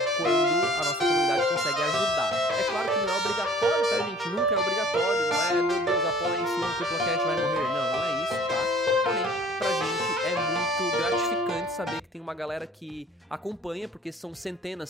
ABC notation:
X:1
M:4/4
L:1/8
Q:1/4=160
K:F
V:1 name="Trumpet"
d e f2 f g2 f | f e3 e c G A | B2 d2 d z B z | d2 f2 f z G A- |
A2 B2 d2 d2 | e4- e c3 | A G2 G A2 c d- | d4- d z2 B |]
V:2 name="Cuban tres"
d F2 G2 F2 c | C2 G2 C E2 d- | d G2 B2 G2 d | D2 B2 D F2 d- |
d F2 G2 F2 c | C2 G2 C E2 c | F G2 c G C2 F | D2 B F2 D2 G |]